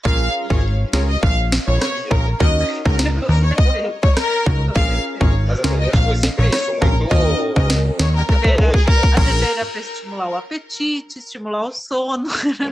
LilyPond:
<<
  \new Staff \with { instrumentName = "Violin section" } { \time 4/4 \key bes \minor \tempo 4 = 102 f''8 r16 des''16 r8 des''16 ees''16 f''16 r8 des''16 des''16 r16 bes'16 r16 | ees''8 r16 bes'16 r8 bes'16 des''16 ees''16 r8 des''16 bes'8. r16 | f''8 r16 des''16 r8 des''16 ees''16 f''16 r8 des''16 des''16 r16 bes'16 r16 | ees''8 r16 ees''16 r8 des''16 bes'16 bes'16 r8 aes'16 bes'8 bes'8 |
r1 | }
  \new Staff \with { instrumentName = "Synth stab" } { \time 4/4 \key bes \minor <des' f' aes' bes'>8. <des' f' aes' bes'>16 r8 <des' f' aes' bes'>16 r4. r16 <des' f' aes' bes'>16 r16 | <des' ees' ges' bes'>8. <des' ees' ges' bes'>16 r2 r8 <des' ees' ges' bes'>16 r16 | <des' f' aes' bes'>8. <des' f' aes' bes'>16 r8 <des' f' aes' bes'>16 r4. r16 <des' f' aes' bes'>16 r16 | <des' ees' ges' bes'>8. <des' ees' ges' bes'>16 r2 r8 <des' f' aes' bes'>8 |
r1 | }
  \new Staff \with { instrumentName = "Analog synth bass" } { \clef bass \time 4/4 \key bes \minor bes,,8 r16 aes,,8. des,8 bes,,8. bes,,16 r8 bes,,8 | ees,8 r16 des,8. ees,8 r4. des,8 | bes,,8 r16 aes,,8. des,8 bes,,8. bes,,16 r8 bes,,8 | ees,8 r16 des,8. ees,8 r4. bes,,8 |
r1 | }
  \new DrumStaff \with { instrumentName = "Drums" } \drummode { \time 4/4 bd8. bd16 r8 sn8 bd8 sn8 <ss sn>8 bd8 | bd8. bd16 sn4 bd8. bd16 <ss sn>8 bd8 | bd8. bd16 r8 sn8 bd8 sn8 <ss sn>8 bd8 | bd8. bd16 sn8 sn8 bd16 bd16 bd16 bd16 bd16 bd16 <cymc bd>8 |
r4 r4 r4 r4 | }
>>